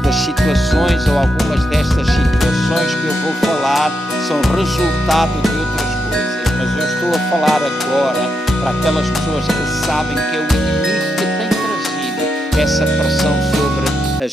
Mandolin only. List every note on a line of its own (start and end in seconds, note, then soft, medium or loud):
0.00 0.71 F#5 medium
0.00 1.05 B5 medium
0.00 0.72 D#6 medium
0.38 1.73 D#5 medium
0.72 2.07 F#5 medium
1.06 1.72 B5 medium
1.41 2.42 D#6 medium
1.74 2.41 B5 medium
2.08 2.41 F#5 medium
2.42 3.77 B4 loud
2.75 4.09 D#5 medium
3.09 3.76 F#5 medium
3.43 4.78 B5 loud
3.77 5.09 F#5 medium
4.10 4.77 D#5 medium
4.44 5.79 B4 medium
4.78 6.10 D#5 medium
5.10 5.76 F#5 medium
5.45 6.80 B5 medium
5.77 7.11 F#5 medium
6.12 6.77 D#5 medium
6.45 7.80 B4 loud
6.78 8.13 D#5 medium
7.12 7.79 F#5 medium
7.46 8.81 B5 medium
7.80 9.14 F#5 medium
8.14 8.81 D#5 medium
8.48 9.83 B4 loud
8.82 10.15 D#5 medium
9.15 9.81 F#5 medium
9.49 10.50 B5 medium
9.82 10.50 F#5 medium
10.16 10.50 D#5 medium
10.49 11.84 C#5 loud
10.84 12.18 D#5 medium
11.18 11.84 F#5 medium
11.51 12.86 C#6 medium
11.85 13.19 F#5 medium
12.19 12.85 D#5 medium
12.52 13.87 C#5 loud
12.86 14.19 D#5 medium
13.20 13.86 F#5 medium
13.53 14.20 C#6 medium
13.87 14.20 F#5 medium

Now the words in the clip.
das situações ou algumas destas situações que eu vou falar são resultado de outras coisas, mas eu estou a falar agora para aquelas pessoas que sabem que é o inimigo que tem trazido essa pressão sobre as